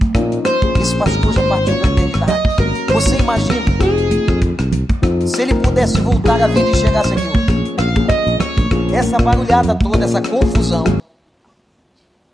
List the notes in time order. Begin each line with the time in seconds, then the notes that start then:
0.01 kick, closed hi-hat, high conga
0.15 A#2 F3 A#3 C#4 D#4, kick, cross-stick, closed hi-hat
0.32 closed hi-hat
0.45 C5, cross-stick, closed hi-hat
0.62 F3 A#3 C#4 G#4, muted fretless electric bass stroke, kick, closed hi-hat, high conga
0.75 A#1, kick, cross-stick, closed hi-hat
0.93 closed hi-hat
1.06 G#1 F#3 A#3 C#4 G#4 A#4, cross-stick, closed hi-hat, low conga
1.23 kick, closed hi-hat, high conga
1.36 G#1 C5, kick, cross-stick, closed hi-hat
1.67 F#3 A#3 C#4 F4 C#5, closed hi-hat, high conga
1.84 C#2, kick, cross-stick, closed hi-hat
1.97 kick, closed hi-hat
2.14 G#1 C#4 G#4, cross-stick, closed hi-hat
2.28 D#5, closed hi-hat, low conga
2.45 muted fretless electric bass stroke, kick, high conga
2.58 G#1 F#3 A#3 C#4 A#4, kick, cross-stick, closed hi-hat
2.75 closed hi-hat
2.88 G#1 C#5, cross-stick, closed hi-hat
3.05 F#3 A#3 C#4 D#4, kick, closed hi-hat, high conga
3.19 kick, cross-stick, closed hi-hat
3.36 G#1, closed hi-hat
3.50 A#4, cross-stick, closed hi-hat, low conga
3.67 F#1, kick, closed hi-hat, high conga
3.79 F1 F3 C4 D#4 G#4, kick, cross-stick, closed hi-hat
3.98 closed hi-hat
4.10 F3 C4 D#4 G#4, closed hi-hat, high conga
4.28 F2, kick, cross-stick, low conga
4.42 kick, closed hi-hat
4.58 C2 D#4 G#4, cross-stick, closed hi-hat
4.72 closed hi-hat, low conga
4.89 kick, closed hi-hat, high conga
5.02 F2 F3 C4 D#4 F4, kick, cross-stick, closed hi-hat, high conga
5.21 closed hi-hat
5.34 cross-stick, closed hi-hat
5.50 F3 C4 D#4 A#4, muted fretless electric bass stroke, kick, closed hi-hat, high conga
5.64 F1, kick, cross-stick, closed hi-hat
5.82 closed hi-hat, high conga
5.95 G#1, cross-stick, closed hi-hat, low conga
6.11 kick, closed hi-hat, low conga
6.24 A#1 F3 A#3 C#4 G#4, kick, cross-stick, closed hi-hat
6.56 F3 A#3 C#4 F4 C5, closed hi-hat, high conga
6.73 C#2, kick, cross-stick, closed hi-hat
6.87 kick, closed hi-hat
7.04 A#1 C#4 G#4, cross-stick, closed hi-hat
7.15 C#5, closed hi-hat, low conga
7.34 muted fretless electric bass stroke, kick, high conga
7.47 A#1 F3 A#3 C#4 G#4, kick, cross-stick, closed hi-hat
7.65 closed hi-hat
7.78 A#1 F5, cross-stick, closed hi-hat
7.95 F3 A#3 C#4 G#4, kick, closed hi-hat, high conga
8.08 D#5, kick, cross-stick, closed hi-hat
8.27 A#1, closed hi-hat
8.40 C#5, cross-stick, closed hi-hat, low conga
8.57 A#1, kick, closed hi-hat, high conga
8.71 A#1 F3 A#3 C#4 G#4, kick, cross-stick, closed hi-hat
8.89 closed hi-hat
9.01 F3 A#3 C#4 A#4, closed hi-hat, high conga
9.19 A#2, kick, cross-stick
9.33 kick, closed hi-hat
9.49 F2 C#4 G#4, cross-stick, closed hi-hat
9.63 closed hi-hat, low conga
9.80 kick, closed hi-hat, high conga
9.93 A#2 F3 A#3 C#4 G#4, kick, cross-stick, closed hi-hat
10.11 closed hi-hat
10.24 cross-stick, closed hi-hat
10.40 F3 A#3 C#4 G#4, muted fretless electric bass stroke, kick, closed hi-hat, high conga
10.55 A#1, kick, cross-stick, closed hi-hat
10.72 closed hi-hat
10.85 G#1 F#3 A#3 C#4 G#4, cross-stick, closed hi-hat, low conga